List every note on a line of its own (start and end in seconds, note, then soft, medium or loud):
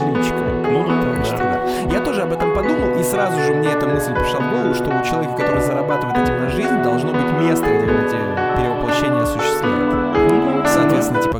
0.00 2.47 E2 medium
0.00 2.62 E3 medium
0.00 2.62 B3 medium
0.00 6.11 F#4 medium
0.00 1.18 A4 medium
0.00 1.60 G#5 medium
0.15 0.55 B3 medium
0.64 0.84 G#4 medium
0.75 2.41 F#5 medium
0.80 2.39 B5 soft
0.80 2.44 C#6 soft
0.89 1.30 B3 medium
1.13 2.35 B4 medium
1.40 1.80 F#4 medium
1.90 2.31 B3 medium
2.35 2.85 G#5 soft
2.40 2.60 G#4 medium
2.40 2.88 B5 soft
2.45 2.90 C#6 soft
2.63 6.10 B2 medium
2.63 6.11 D3 medium
2.63 3.06 B3 medium
2.63 9.61 B3 medium
2.63 3.16 B4 medium
3.14 3.40 F#4 medium
3.14 3.56 F#4 medium
3.38 3.91 A4 medium
3.65 4.06 D4 medium
3.90 4.60 G#4 medium
4.15 4.35 B4 medium
4.40 4.80 B3 medium
4.58 4.65 F4 medium
4.65 5.35 F#4 medium
4.91 5.30 F#4 medium
5.39 5.80 D4 medium
5.39 6.10 B4 medium
5.90 6.10 B4 medium
6.10 7.83 E2 medium
6.10 6.36 F#5 medium
6.14 7.86 E3 medium
6.14 6.54 B3 medium
6.14 7.86 F#4 medium
6.14 6.65 G#4 medium
6.63 7.40 F#4 medium
6.63 7.04 F#4 medium
7.14 7.54 B3 medium
7.39 7.61 E4 medium
7.45 8.09 B5 medium
7.63 7.83 G#4 medium
7.63 7.89 A4 medium
7.87 9.46 B2 medium
7.87 9.62 D3 medium
7.87 8.28 B3 medium
7.87 9.63 D4 medium
7.87 9.43 G#4 medium
8.37 8.78 F#4 medium
8.49 9.86 E6 medium
8.88 9.29 D4 medium
9.13 9.86 C#6 medium
9.39 9.62 F#4 medium
9.39 9.59 A4 medium
9.63 11.32 E2 medium
9.63 11.32 D3 medium
9.63 11.32 G#3 medium
9.63 10.04 B3 medium
9.63 10.16 D4 medium
9.63 11.32 E4 medium
9.87 11.32 B5 medium
9.93 10.55 E6 medium
9.98 11.32 F#6 soft
10.13 11.32 E4 medium
10.13 10.55 G#4 medium
10.57 11.32 E6 medium
10.65 11.05 D4 medium
11.14 11.32 B4 medium